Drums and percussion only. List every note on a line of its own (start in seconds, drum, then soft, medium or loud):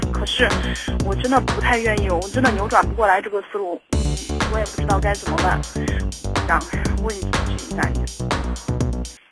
0.02 kick loud
0.02 closed hi-hat medium
0.15 closed hi-hat soft
0.27 open hi-hat loud
0.39 closed hi-hat soft
0.51 kick loud
0.51 clap loud
0.51 closed hi-hat medium
0.63 closed hi-hat soft
0.76 open hi-hat medium
0.88 kick medium
0.88 closed hi-hat soft
1.00 kick loud
1.00 closed hi-hat medium
1.12 closed hi-hat soft
1.24 open hi-hat loud
1.37 closed hi-hat soft
1.49 kick loud
1.49 clap loud
1.49 closed hi-hat medium
1.61 closed hi-hat soft
1.73 open hi-hat medium
1.85 closed hi-hat soft
1.97 kick loud
1.97 closed hi-hat medium
2.10 closed hi-hat soft
2.22 open hi-hat loud
2.34 closed hi-hat soft
2.46 kick loud
2.46 clap loud
2.46 closed hi-hat medium
2.59 closed hi-hat soft
2.71 open hi-hat medium
2.83 kick medium
2.83 closed hi-hat soft
3.93 kick loud
3.93 closed hi-hat medium
3.93 crash loud
4.05 closed hi-hat soft
4.17 open hi-hat loud
4.29 closed hi-hat soft
4.41 kick loud
4.41 clap loud
4.41 closed hi-hat loud
4.54 closed hi-hat soft
4.66 open hi-hat loud
4.78 kick medium
4.78 closed hi-hat soft
4.90 kick loud
4.90 closed hi-hat loud
5.02 closed hi-hat soft
5.15 open hi-hat loud
5.27 clap soft
5.27 closed hi-hat soft
5.39 kick loud
5.39 clap loud
5.39 closed hi-hat loud
5.51 closed hi-hat soft
5.63 open hi-hat loud
5.76 closed hi-hat soft
5.88 kick loud
5.88 closed hi-hat loud
6.00 closed hi-hat soft
6.12 open hi-hat loud
6.24 closed hi-hat soft
6.37 kick loud
6.37 clap loud
6.37 closed hi-hat loud
6.49 closed hi-hat soft
6.61 open hi-hat medium
6.73 kick medium
6.73 closed hi-hat soft
6.85 kick loud
6.85 closed hi-hat loud
6.98 closed hi-hat soft
7.10 open hi-hat loud
7.22 closed hi-hat soft
7.34 kick loud
7.34 clap loud
7.34 closed hi-hat loud
7.46 closed hi-hat soft
7.59 open hi-hat medium
7.71 closed hi-hat soft
7.83 kick loud
7.83 closed hi-hat medium
7.95 closed hi-hat soft
8.07 open hi-hat loud
8.20 closed hi-hat soft
8.32 kick loud
8.32 clap loud
8.32 closed hi-hat medium
8.44 closed hi-hat soft
8.56 open hi-hat medium
8.68 kick medium
8.68 closed hi-hat soft
8.81 kick loud
8.81 closed hi-hat loud
8.93 closed hi-hat soft
9.05 open hi-hat loud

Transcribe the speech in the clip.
可是我真的不太愿意，我真的扭转不过来这个思路，我我也不知道该怎么办，想问咨询一下你。